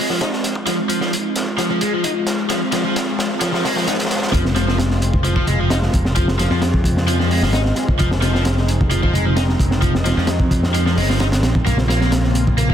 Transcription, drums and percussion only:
0.10 snare
0.21 snare, closed hi-hat
0.33 snare
0.44 snare, closed hi-hat
0.55 kick
0.67 snare, closed hi-hat
0.90 closed hi-hat
1.01 snare
1.13 closed hi-hat
1.36 snare, closed hi-hat
1.58 snare, closed hi-hat
1.81 closed hi-hat
2.04 closed hi-hat
2.27 snare, closed hi-hat
2.50 snare, closed hi-hat
2.72 snare, closed hi-hat
2.96 snare, closed hi-hat
3.19 snare, closed hi-hat
3.41 snare, closed hi-hat
3.54 snare
3.65 snare, open hi-hat
3.77 snare
3.88 snare, closed hi-hat
3.93 snare
3.99 snare, closed hi-hat
4.05 snare
4.11 snare, closed hi-hat
4.16 snare
4.22 snare
4.27 snare
4.33 kick, closed hi-hat
4.45 snare
4.56 snare, closed hi-hat
4.68 snare
4.78 snare, closed hi-hat
4.91 snare
5.02 closed hi-hat
5.13 kick
5.24 closed hi-hat
5.36 kick
5.47 closed hi-hat
5.70 snare, closed hi-hat
5.83 snare
5.94 kick, closed hi-hat
6.05 snare
6.16 kick, closed hi-hat
6.28 snare
6.39 snare, closed hi-hat
6.51 snare
6.62 snare, closed hi-hat
6.74 kick
6.84 kick, closed hi-hat
6.97 snare
7.08 closed hi-hat
7.20 snare
7.31 open hi-hat
7.43 snare
7.53 snare, closed hi-hat
7.65 snare
7.76 snare, closed hi-hat
7.88 kick
7.99 kick, closed hi-hat
8.11 snare
8.22 snare, closed hi-hat
8.35 snare
8.45 snare, closed hi-hat
8.57 snare
8.68 closed hi-hat
8.81 kick
8.91 closed hi-hat
9.03 kick
9.15 closed hi-hat
9.37 snare, closed hi-hat
9.49 snare
9.60 kick, closed hi-hat
9.71 snare
9.82 kick, closed hi-hat
9.95 snare
10.05 snare, closed hi-hat
10.17 snare
10.27 snare, closed hi-hat
10.40 kick
10.51 kick, closed hi-hat
10.63 snare
10.74 closed hi-hat
10.86 snare
10.98 open hi-hat
11.10 snare
11.20 snare, closed hi-hat
11.32 snare, closed hi-hat
11.43 snare, closed hi-hat
11.55 kick
11.67 kick, closed hi-hat
11.78 snare
11.89 snare, closed hi-hat
12.01 snare
12.12 snare, closed hi-hat
12.24 snare
12.35 closed hi-hat
12.47 kick
12.58 closed hi-hat
12.70 kick

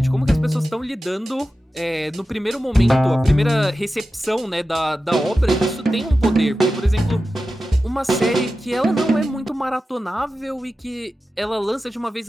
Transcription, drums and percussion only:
0.28 closed hi-hat
0.52 closed hi-hat
0.64 closed hi-hat
1.02 closed hi-hat
1.26 closed hi-hat
1.39 closed hi-hat
1.76 closed hi-hat
2.14 closed hi-hat
2.51 closed hi-hat
2.75 closed hi-hat
2.88 closed hi-hat
3.25 closed hi-hat
3.49 closed hi-hat
3.63 closed hi-hat
4.00 closed hi-hat
4.24 closed hi-hat
4.37 closed hi-hat
4.75 closed hi-hat
5.12 snare
5.24 snare
5.37 kick
5.48 snare, hi-hat pedal
5.61 snare
5.86 high tom
5.99 snare
6.11 kick
6.23 hi-hat pedal, high tom
6.36 high tom
6.60 snare
6.73 snare
6.85 kick
6.97 floor tom, hi-hat pedal
7.10 floor tom
7.35 snare
7.47 snare
7.60 snare
7.72 kick, hi-hat pedal
8.09 snare
8.22 snare
8.34 snare
8.47 hi-hat pedal
8.72 snare
8.84 high tom
8.97 snare
9.09 high tom
9.22 hi-hat pedal

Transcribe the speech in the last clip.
De como que as pessoas estão lidando é, no primeiro momento, a primeira recepção, né, da, da obra, e isso tem um poder. Porque, por exemplo, uma série que ela não é muito maratonável e que ela lança de uma vez